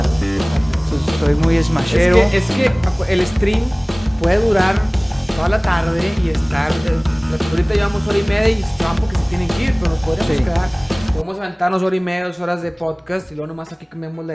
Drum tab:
HH |o-o-o-o-|o-o-o---|o-o-o-o-|o-o-o-o-|
SD |--o---o-|--o---o-|--o---o-|--o---o-|
FT |--------|-------o|--------|--------|
BD |o--oo--o|o--oo---|o--oo--o|o--oo--o|

HH |o-o-o-o-|o-o-o-o-|o-o-o-o-|o-o-o-o-|
SD |--o---o-|--o---o-|--o---o-|--o---o-|
FT |--------|--------|--------|--------|
BD |o--oo--o|o--oo--o|o--oo--o|o--oo--o|